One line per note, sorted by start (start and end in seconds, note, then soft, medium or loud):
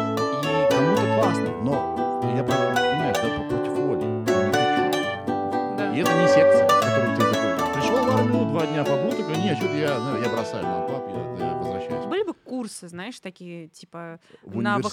0.00 0.18 A2 medium
0.00 0.18 C#4 medium
0.00 0.18 E4 soft
0.00 0.19 A4 medium
0.00 0.17 E5 loud
0.17 0.60 C#4 soft
0.17 0.60 E4 soft
0.17 0.61 A4 medium
0.17 0.42 D5 medium
0.43 0.94 E2 medium
0.43 0.69 A4 medium
0.43 0.68 C#5 medium
0.69 1.11 C#4 medium
0.69 1.11 E4 soft
0.69 0.94 G4 medium
0.69 1.11 A4 medium
0.69 0.97 B4 medium
0.95 1.45 A2 medium
0.95 1.20 A4 medium
0.95 1.20 C#5 medium
1.21 1.42 C#4 soft
1.21 1.42 E4 soft
1.21 1.42 A4 medium
1.21 1.45 B4 medium
1.21 1.46 D5 medium
1.46 1.96 E2 medium
1.72 1.95 B3 medium
1.72 1.96 E4 soft
1.72 1.96 G4 medium
1.96 2.37 B3 soft
1.96 2.38 E4 soft
1.96 2.38 G4 soft
2.22 2.72 B2 medium
2.48 2.89 B3 soft
2.48 2.89 E4 soft
2.48 2.89 G4 medium
2.48 2.72 C#5 medium
2.48 2.73 E5 medium
2.74 3.23 E2 medium
2.74 3.10 B4 medium
2.74 3.14 F#5 medium
2.98 3.19 B3 medium
2.98 3.19 E4 soft
2.98 3.19 G4 medium
3.14 3.37 D5 medium
3.14 3.37 G5 loud
3.25 3.74 D3 medium
3.49 3.73 C4 soft
3.49 3.74 D4 soft
3.49 3.74 F#4 medium
3.75 4.16 C4 soft
3.75 4.16 D4 soft
3.75 4.16 F#4 medium
4.01 4.50 A2 medium
4.26 4.67 C4 soft
4.26 4.67 D4 medium
4.26 4.67 F#4 medium
4.26 4.50 C#5 medium
4.26 4.53 E5 medium
4.52 5.01 D3 medium
4.52 4.87 D5 medium
4.52 4.92 F#5 loud
4.76 4.97 C4 soft
4.76 4.97 D4 soft
4.76 4.97 F#4 medium
4.91 5.14 D5 medium
4.91 5.15 G5 medium
5.03 5.52 G2 medium
5.27 5.50 B3 soft
5.27 5.51 D4 soft
5.27 5.51 G4 medium
5.51 5.93 B3 soft
5.51 5.93 D4 soft
5.51 5.93 G4 medium
5.78 6.28 D3 medium
6.03 6.44 B3 medium
6.03 6.44 D4 soft
6.03 6.63 G4 medium
6.03 6.45 G4 medium
6.03 6.69 C#5 loud
6.28 6.78 G2 medium
6.54 6.75 B3 soft
6.54 6.75 D4 soft
6.54 6.75 G4 medium
6.67 6.79 B4 medium
6.67 6.80 D5 loud
6.80 7.30 A2 medium
6.80 7.16 C#5 medium
6.80 7.17 E5 loud
7.06 7.30 A3 medium
7.06 7.31 C#4 soft
7.06 7.31 E4 medium
7.18 7.30 B4 medium
7.18 7.31 D5 medium
7.31 7.72 A3 soft
7.31 7.72 C#4 soft
7.31 7.73 E4 soft
7.31 7.55 C#5 medium
7.31 7.56 E5 medium
7.57 8.06 E2 medium
7.57 8.29 A4 medium
7.57 7.64 D5 medium
7.66 7.72 D5 medium
7.73 7.79 D5 medium
7.80 8.23 A3 soft
7.80 8.23 C#4 soft
7.80 8.23 E4 medium
7.80 7.87 D5 soft
7.88 7.94 D5 medium
7.96 8.01 D5 soft
8.03 8.09 D5 medium
8.08 8.57 A2 medium
8.08 8.16 D5 medium
8.17 8.24 D5 medium
8.33 8.53 A3 soft
8.33 8.54 C#4 soft
8.33 8.54 E4 medium
8.58 9.08 D3 medium
8.58 8.83 A3 medium
8.83 9.08 A3 soft
8.83 9.09 C#4 medium
8.83 9.08 D4 soft
8.83 9.09 F#4 soft
9.09 9.50 A3 soft
9.09 9.50 D4 soft
9.09 9.34 D4 medium
9.09 9.51 F#4 soft
9.34 9.84 A2 medium
9.34 9.60 F#4 medium
9.60 10.01 A3 soft
9.60 10.01 D4 soft
9.60 9.87 E4 medium
9.60 10.01 F#4 soft
9.86 10.36 D3 medium
9.86 10.22 D4 medium
10.11 10.31 A3 soft
10.11 10.32 D4 soft
10.11 10.32 F#4 soft
10.24 10.36 B3 medium
10.37 10.86 E3 medium
10.37 10.85 A3 medium
10.62 10.87 B3 soft
10.62 10.87 E4 soft
10.62 10.87 G4 soft
10.88 11.29 B3 soft
10.88 11.29 E4 soft
10.88 11.29 G4 soft
11.14 11.64 B2 medium
11.39 11.80 B3 soft
11.39 11.80 E4 soft
11.39 11.81 G4 soft
11.65 12.14 E3 medium
11.90 12.11 B3 soft
11.90 12.11 E4 soft
11.90 12.11 G4 soft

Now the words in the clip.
И кому-то классно, но я, понимаешь, да, против воли. Ну, не хочу это, ну, просто. Да. И это не секция, в которую ты такой, пришел в армию, два дня побыл, такой, нет, что-то я, знаю, я бросаю мам, пап, я, я возвращаюсь. Были бы курсы, знаешь, такие, типа, в на универс...